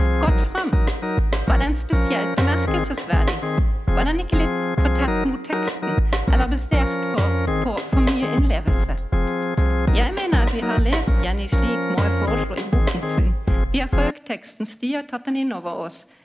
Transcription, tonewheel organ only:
0.00 0.25 F3 medium
0.00 0.25 C4 medium
0.00 0.25 G#4 medium
0.27 0.43 F#3 medium
0.27 0.44 D#4 medium
0.27 0.44 A#4 loud
0.72 0.88 F#3 medium
0.72 0.89 D#4 medium
0.72 0.89 A#4 medium
1.02 1.18 F#3 medium
1.02 1.19 D#4 medium
1.02 1.19 A#4 medium
1.47 1.63 F3 medium
1.47 1.64 C#4 medium
1.47 1.64 A#4 loud
1.92 2.34 F3 medium
1.92 2.34 C#4 medium
1.92 2.34 A#4 medium
2.37 2.65 F3 medium
2.37 2.65 C#4 medium
2.37 2.65 A#4 medium
2.67 2.83 D#3 medium
2.67 2.84 C4 medium
2.67 2.84 G#4 loud
3.12 3.28 D#3 medium
3.12 3.29 C4 medium
3.12 3.29 G#4 medium
3.42 3.58 D#3 medium
3.42 3.59 C4 medium
3.42 3.59 G#4 medium
3.87 4.03 F3 medium
3.87 4.04 C4 medium
3.87 4.04 G#4 loud
4.32 4.74 F3 medium
4.32 4.74 C4 medium
4.32 4.74 G#4 medium
4.77 5.05 F3 medium
4.77 5.05 C4 medium
4.77 5.05 G#4 medium
5.07 5.23 F#3 medium
5.07 5.24 D#4 medium
5.07 5.24 A#4 loud
5.52 5.68 F#3 medium
5.52 5.69 D#4 medium
5.52 5.69 A#4 medium
5.82 5.98 F#3 medium
5.82 5.99 D#4 medium
5.82 5.99 A#4 medium
6.27 6.43 F3 medium
6.27 6.44 C#4 medium
6.27 6.44 A#4 loud
6.72 7.14 F3 medium
6.72 7.14 C#4 medium
6.72 7.14 A#4 medium
7.17 7.45 F3 medium
7.17 7.45 C#4 medium
7.17 7.45 A#4 medium
7.47 7.63 D#3 medium
7.47 7.63 C4 medium
7.47 7.64 G#4 loud
7.92 8.08 D#3 medium
7.92 8.09 C4 medium
7.92 8.09 G#4 medium
8.22 8.38 D#3 medium
8.22 8.39 C4 medium
8.22 8.39 G#4 medium
8.67 8.83 F3 medium
8.67 8.84 C4 medium
8.67 8.84 G#4 loud
9.12 9.54 F3 medium
9.12 9.54 C4 medium
9.12 9.54 G#4 medium
9.57 9.85 F3 medium
9.57 9.85 C4 medium
9.57 9.85 G#4 medium
9.87 10.03 F#3 medium
9.87 10.04 D#4 medium
9.87 10.04 A#4 medium
10.32 10.48 F#3 medium
10.32 10.48 D#4 medium
10.32 10.49 A#4 medium
10.62 10.78 F#3 medium
10.62 10.78 D#4 medium
10.62 10.79 A#4 medium
11.07 11.23 F3 medium
11.07 11.23 C#4 medium
11.07 11.24 A#4 loud
11.52 11.94 F3 medium
11.52 11.94 C#4 medium
11.52 11.94 A#4 medium
11.97 12.25 F3 medium
11.97 12.25 C#4 medium
11.97 12.25 A#4 medium
12.27 12.43 D#3 medium
12.27 12.43 C4 medium
12.27 12.44 G#4 medium
12.72 12.88 D#3 medium
12.72 12.89 C4 medium
12.72 12.89 G#4 medium
13.02 13.18 D#3 medium
13.02 13.19 C4 medium
13.02 13.19 G#4 medium
13.47 13.63 F3 medium
13.47 13.64 C4 medium
13.47 13.64 G#4 loud
13.93 14.11 F3 medium
13.93 14.11 C4 medium
13.93 14.11 G#4 medium

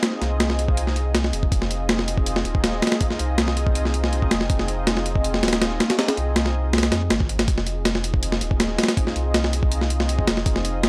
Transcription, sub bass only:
0.22 1.32 C2 medium
1.33 1.50 F1 medium
1.52 2.44 F1 loud
2.45 2.81 D#1 loud
3.20 4.30 C2 medium
4.31 4.48 F1 loud
4.50 5.42 F1 loud
5.43 5.79 D#1 loud
6.18 6.92 C2 medium
6.92 7.09 F2 medium
7.11 7.47 G#1 medium
7.48 8.40 F1 loud
8.41 8.77 D#1 loud
9.16 10.26 C2 medium
10.27 10.44 F1 loud
10.46 10.89 F1 loud

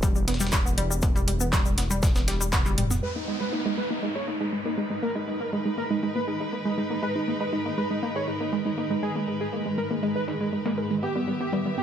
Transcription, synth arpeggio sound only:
0.03 0.14 G3 loud
0.15 0.20 G3 medium
0.28 0.36 B3 medium
0.40 0.52 G3 loud
0.53 0.58 G3 medium
0.65 0.74 B3 medium
0.78 0.89 G3 loud
0.90 0.95 G3 medium
1.03 1.11 B3 medium
1.15 1.27 G3 loud
1.28 1.33 G3 medium
1.40 1.49 B3 medium
1.53 1.64 G3 loud
1.66 1.70 G3 medium
1.78 1.86 B3 medium
1.90 2.02 G3 loud
2.03 2.08 G3 medium
2.16 2.24 B3 medium
2.28 2.39 G3 loud
2.41 2.45 G3 medium
2.53 2.61 B3 medium
2.66 2.77 G3 loud
2.78 2.83 G3 medium
2.91 2.99 B3 medium
3.03 3.08 G#3 medium
3.16 3.24 A#3 medium
3.28 3.39 G#3 medium
3.41 3.45 G#3 medium
3.53 3.61 A#3 medium
3.66 3.77 G#3 loud
3.78 3.83 G#3 medium
3.91 3.99 A#3 medium
4.03 4.14 G#3 loud
4.16 4.20 G#3 medium
4.28 4.36 A#3 medium
4.41 4.52 G#3 medium
4.53 4.58 G#3 medium
4.65 4.74 A#3 medium
4.78 4.89 G#3 loud
4.90 4.95 G#3 medium
5.03 5.11 A#3 medium
5.15 5.26 G#3 medium
5.28 5.33 G#3 medium
5.40 5.49 A#3 medium
5.53 5.64 G#3 medium
5.66 5.70 G#3 medium
5.78 5.86 A#3 medium
5.91 6.02 G#3 medium
6.03 6.08 G#3 medium
6.16 6.24 A#3 medium
6.28 6.39 G#3 medium
6.40 6.45 G#3 medium
6.53 6.61 A#3 medium
6.65 6.76 G#3 loud
6.78 6.83 G#3 medium
6.90 6.99 A#3 medium
7.03 7.14 G#3 loud
7.15 7.20 G#3 medium
7.28 7.36 A#3 medium
7.40 7.52 G#3 loud
7.53 7.58 G#3 medium
7.66 7.74 A#3 medium
7.78 7.89 G#3 medium
7.91 7.95 G#3 medium
8.03 8.11 A#3 medium
8.16 8.27 G#3 loud
8.28 8.33 G#3 medium
8.41 8.49 A#3 medium
8.53 8.64 G#3 medium
8.65 8.70 G#3 medium
8.78 8.86 A#3 medium
8.90 9.02 G#3 medium
9.03 9.08 G#3 medium
9.16 9.24 A#3 medium
9.28 9.39 G#3 medium
9.41 9.45 G#3 medium
9.53 9.61 A#3 medium
9.66 9.77 G#3 loud
9.78 9.83 G#3 medium
9.91 9.99 A#3 medium
10.03 10.14 G#3 loud
10.16 10.20 G#3 medium
10.28 10.36 D#4 medium
10.40 10.52 G#3 loud
10.53 10.61 G#3 medium
10.66 10.70 A#3 loud
10.78 10.86 A#4 medium
10.91 10.95 G#3 medium
11.03 11.11 B3 medium
11.15 11.26 G3 loud
11.28 11.33 G3 medium
11.40 11.49 B3 medium
11.53 11.64 G3 medium
11.65 11.70 G3 medium
11.78 11.83 B3 medium

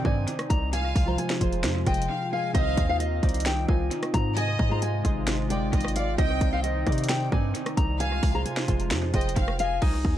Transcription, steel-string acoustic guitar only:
0.06 0.48 G#5 medium
0.50 0.70 A#5 medium
0.73 1.05 G#5 loud
1.08 1.17 A#5 medium
1.18 1.83 G#5 medium
1.87 2.30 G5 medium
2.33 2.52 F5 medium
2.54 2.87 D#5 loud
2.90 2.99 F5 medium
3.00 3.43 D#5 medium
3.46 3.66 G5 medium
3.69 4.11 G#5 medium
4.14 4.34 A#5 medium
4.37 4.69 G#5 loud
4.71 4.81 A#5 medium
4.82 5.46 G#5 medium
5.50 5.93 G5 medium
5.96 6.16 F5 medium
6.18 6.50 D#5 loud
6.53 6.63 F5 loud
6.63 7.06 D#5 medium
7.09 7.29 G5 medium
7.33 7.75 G#5 medium
7.77 7.97 A#5 medium
8.00 8.32 G#5 loud
8.35 8.45 A#5 medium
8.45 9.10 G#5 medium
9.14 9.57 G5 medium
9.60 9.80 F5 medium
9.81 10.14 D#4 loud

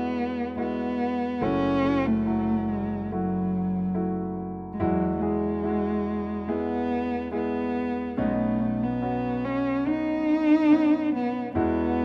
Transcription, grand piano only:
0.00 1.37 E2 soft
0.00 1.37 E3 soft
0.00 0.57 G#3 medium
0.00 0.57 E4 medium
0.00 0.58 F#4 medium
0.00 1.44 G#4 soft
0.57 1.37 G#3 soft
0.57 1.37 E4 soft
0.57 1.38 F#4 medium
1.41 4.75 F#1 soft
1.41 4.75 F#2 soft
1.41 1.81 A3 medium
1.41 1.81 E4 medium
1.41 1.82 F#4 medium
1.84 2.24 A3 soft
1.84 2.24 E4 soft
1.84 2.24 F#4 medium
2.26 3.06 F#3 medium
2.26 3.06 E4 soft
2.26 3.06 F#4 medium
3.12 3.91 A3 soft
3.12 3.91 E4 soft
3.12 3.92 F#4 medium
3.94 4.75 A3 medium
3.94 4.75 E4 soft
3.94 4.75 F#4 medium
4.80 8.14 E2 soft
4.80 8.14 E3 medium
4.80 5.20 G#3 medium
4.80 5.20 E4 medium
4.80 5.20 F#4 medium
5.21 5.62 G#3 soft
5.21 5.62 E4 soft
5.21 5.62 G#4 medium
5.63 6.44 G#3 medium
5.63 6.44 E4 soft
5.63 6.44 F#4 medium
6.48 7.28 G#3 medium
6.48 7.29 E4 medium
6.48 7.29 G#4 medium
7.32 8.12 G#3 medium
7.32 8.13 E4 soft
7.32 8.13 G#4 medium
8.17 11.51 B1 soft
8.17 11.51 B2 soft
8.17 8.57 B3 medium
8.17 8.57 C#4 medium
8.17 8.58 D#4 medium
8.60 9.00 B3 soft
8.60 9.00 C#4 soft
8.60 9.00 D#4 medium
9.01 9.82 B3 soft
9.01 9.82 C#4 soft
9.01 9.82 F#4 medium
9.86 10.66 B3 soft
9.86 10.67 C#4 soft
9.86 10.67 D#4 medium
10.71 11.51 B3 medium
10.71 11.51 C#4 soft
10.71 11.51 D#4 medium
11.55 12.05 E2 soft
11.55 12.05 E3 soft
11.55 12.05 G#3 medium
11.55 12.05 E4 medium
11.55 12.05 F#4 medium

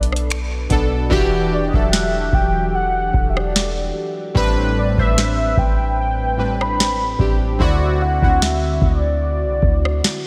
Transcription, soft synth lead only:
0.00 0.31 D5 medium
1.53 1.69 D5 medium
1.68 1.77 D#5 medium
1.75 2.36 E5 loud
2.34 2.74 G5 loud
2.75 3.31 F#5 loud
3.30 3.39 E5 medium
3.37 3.96 D5 medium
4.78 4.87 D5 medium
5.00 5.60 E5 medium
5.58 5.98 G5 loud
5.99 6.63 G5 loud
6.62 7.20 B5 loud
7.61 8.03 D5 medium
8.02 8.44 F#5 loud
8.42 8.84 E5 loud
8.83 10.26 D5 loud

